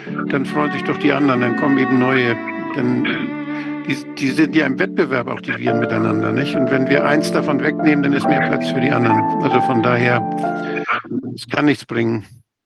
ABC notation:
X:1
M:6/8
L:1/16
Q:3/8=46
K:D
V:1 name="Cello"
z2 F2 G2 F4 E2 | D6 z6 | [K:Dm] z12 | z12 |]
V:2 name="Grand piano"
z12 | z12 | [K:Dm] [Adf]4 e2 [FAd]4 f2 | [^ceg]4 a2 g4 f2 |]
V:3 name="Grand piano"
[D,,F,A,D]6 [A,,G,B,C]6 | D,,6 [F,A,D]6 | [K:Dm] D,, F, A, D A, F, A,, F, D A, F, A,, | [E,,,E,,] E, A, ^C E A D,, F, A, D F A |]